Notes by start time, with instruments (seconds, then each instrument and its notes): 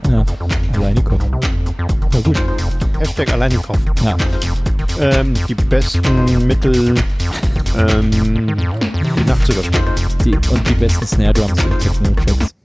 0.04 sub bass F1, acid bass F2, kick, shaker
0.17 acid bass D#3
0.27 acid bass F2, snare, shaker
0.40 acid bass F2, sub bass F2
0.50 acid bass F1, kick, snare, clap, shaker
0.63 closed hi-hat
0.73 sub bass F1, acid bass F2, snare, shaker
0.96 acid bass F2, kick, shaker
1.10 sub bass C2, acid bass D#3, snare
1.20 acid bass G#2, shaker
1.33 acid bass C3
1.43 acid bass F2, sub bass F2, kick, snare, clap, shaker
1.66 acid bass D#2, shaker
1.79 acid bass F2
1.89 sub bass F1, kick, closed hi-hat, shaker
2.02 acid bass D#3, closed hi-hat
2.12 acid bass F2, open hi-hat, shaker
2.25 acid bass F2, sub bass F2, closed hi-hat
2.35 acid bass F1, synth stab G#3 D#4 F4 C5, kick, snare, clap, closed hi-hat, shaker
2.48 synth stab G#3 D#4 F4 C5, snare, closed hi-hat
2.58 sub bass F1, acid bass F2, open hi-hat, shaker
2.71 closed hi-hat
2.81 acid bass F2, kick, closed hi-hat, shaker
2.94 sub bass D#1, acid bass D#3, closed hi-hat
3.04 acid bass F2, open hi-hat, shaker
3.17 acid bass F2, snare, closed hi-hat
3.28 acid bass F1, sub bass F1, kick, snare, clap, closed hi-hat, shaker
3.40 snare, closed hi-hat
3.50 acid bass F2, open hi-hat, shaker
3.63 closed hi-hat
3.74 sub bass F1, acid bass F2, kick, closed hi-hat, shaker
3.86 acid bass D#3, closed hi-hat
3.96 acid bass F2, snare, open hi-hat, shaker
4.10 sub bass F2, acid bass F2, closed hi-hat
4.19 acid bass F1, synth stab G#3 D#4 F4 C5, kick, snare, clap, closed hi-hat, shaker
4.32 synth stab G#3 D#4 F4 C5, closed hi-hat
4.43 sub bass F1, acid bass F2, snare, open hi-hat, shaker
4.56 closed hi-hat
4.66 acid bass F2, kick, closed hi-hat, shaker
4.79 sub bass D#1, acid bass D#3, snare, closed hi-hat
4.88 acid bass F2, open hi-hat, shaker
5.02 acid bass F2, closed hi-hat
5.12 acid bass F1, sub bass F1, kick, snare, clap, closed hi-hat, shaker
5.25 closed hi-hat
5.35 acid bass F2, open hi-hat, shaker
5.48 closed hi-hat
5.58 sub bass F1, acid bass F2, kick, closed hi-hat, shaker
5.71 acid bass D#3, closed hi-hat
5.81 acid bass F2, open hi-hat, shaker
5.94 acid bass F2, sub bass F2, closed hi-hat
6.04 acid bass F1, synth stab G#3 D#4 F4 C5, kick, snare, clap, closed hi-hat, shaker
6.17 synth stab G#3 D#4 F4 C5, snare, closed hi-hat
6.27 sub bass F1, acid bass F2, open hi-hat, shaker
6.40 closed hi-hat
6.51 acid bass F2, kick, closed hi-hat, shaker
6.63 sub bass D#1, acid bass D#3, closed hi-hat
6.74 acid bass F2, open hi-hat, shaker
6.86 acid bass F2, snare, closed hi-hat
6.96 sub bass F1, acid bass F1, kick, snare, clap, closed hi-hat, shaker
7.10 snare, closed hi-hat
7.19 acid bass F2, open hi-hat, shaker
7.33 closed hi-hat
7.43 sub bass F1, acid bass F2, kick, closed hi-hat, shaker
7.56 acid bass D#3, kick, closed hi-hat
7.66 acid bass F2, snare, open hi-hat, shaker
7.79 acid bass F2, sub bass F2, closed hi-hat
7.89 acid bass F1, kick, snare, clap, closed hi-hat, shaker
8.02 closed hi-hat
8.12 sub bass F1, acid bass F2, snare, open hi-hat, shaker
8.25 closed hi-hat
8.35 acid bass F2
8.48 acid bass D#3
8.58 acid bass F2
8.71 acid bass A#2
8.81 acid bass F2, snare
8.94 acid bass F2
9.04 acid bass C3
9.17 acid bass D#2, snare
9.27 sub bass F1, acid bass F2, kick, closed hi-hat, crash, cabasa, shaker
9.40 acid bass D#3, clap, closed hi-hat
9.51 acid bass F2, cross-stick, open hi-hat, cabasa, shaker
9.63 acid bass F2, sub bass F2, closed hi-hat, cabasa
9.74 acid bass F1, synth stab G#3 D#4 F4 C5, kick, snare, clap, closed hi-hat, cabasa, shaker
9.86 synth stab G#3 D#4 F4 C5, cross-stick, snare, closed hi-hat
9.96 sub bass F1, acid bass F2, open hi-hat, cabasa, shaker
10.10 closed hi-hat, cabasa
10.20 acid bass F2, kick, closed hi-hat, cabasa, shaker
10.33 sub bass C2, acid bass D#3, cross-stick, closed hi-hat
10.43 acid bass F2, open hi-hat, cabasa, shaker
10.56 acid bass F2, kick, snare, closed hi-hat, cabasa
10.65 acid bass F1, sub bass F2, kick, cross-stick, snare, clap, closed hi-hat, cabasa, shaker
10.79 snare, closed hi-hat
10.89 acid bass F2, snare, open hi-hat, cabasa, shaker
11.02 cross-stick, closed hi-hat, cabasa
11.12 sub bass F1, acid bass F2, kick, closed hi-hat, cabasa, shaker
11.25 acid bass D#3, closed hi-hat
11.35 acid bass F2, cross-stick, snare, open hi-hat, cabasa, shaker
11.48 acid bass F2, sub bass F2, closed hi-hat, cabasa
11.58 acid bass F1, synth stab G#3 D#4 F4 C5, kick, snare, clap, closed hi-hat, cabasa, shaker
11.71 synth stab G#3 D#4 F4 C5, cross-stick, closed hi-hat
11.80 sub bass F1, acid bass F2, snare, open hi-hat, cabasa, shaker
11.94 closed hi-hat, cabasa
12.05 acid bass F2, kick, closed hi-hat, cabasa, shaker
12.17 sub bass C2, acid bass D#3, cross-stick, snare, closed hi-hat
12.28 acid bass F2, open hi-hat, cabasa, shaker
12.40 acid bass F2, snare, closed hi-hat, cabasa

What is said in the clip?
Ja. Alleinikow. Ja, gut. Hashtag Alleinikow. Ja. Ähm, die besten Mittel, ähm, die Nacht zu überstehen. Die, und die besten Snare Drums im Techno-Tracks.